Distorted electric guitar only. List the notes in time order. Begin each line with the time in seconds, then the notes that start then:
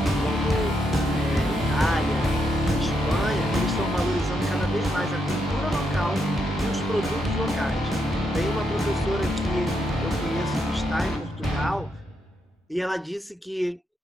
0.04 G2 D3 G3
0.25 D2 A2 D3
0.49 D2 A2 D3
1.15 A2 D3
1.36 D2 A2 D3
1.58 A2 D3
1.79 D2 A2 D3
1.99 A2 D3
2.22 D2 A2 D3
2.87 A2 D3
3.09 D2 A2 D3
3.31 A2 D3
3.53 D2 A2 D3
3.74 A2 D3
3.95 G2 D3 G3
4.17 D3 G3
4.38 G2 D3 G3
4.59 G2 D3 G3
4.82 G2 D3 G3
5.05 D3 G3
5.28 G2 D3 G3
5.49 D3 G3
5.69 G2 D3 G3
5.93 D3 G3
6.13 G2 D3 G3
6.35 G2 D3 G3
6.57 G2 D3 G3
6.79 D3 G3
7.01 G2 D3 G3
7.24 D2 A2 D3
7.47 D2 A2 D3
7.69 A2 D3
7.90 D2 A2 D3
8.12 D2 A2 D3
8.33 D2 A2 D3
8.57 A2 D3
8.78 D2 A2 D3
9.01 A2 D3
9.24 D2 A2 D3
9.46 A2 D3
9.67 D2 A2 D3
9.90 D2 A2 D3
10.10 D2 A2 D3
10.31 A2 D3
10.54 D2 A2 D3
10.76 A2 D3
11.00 D2 A2 D3
11.43 D2 A2 D3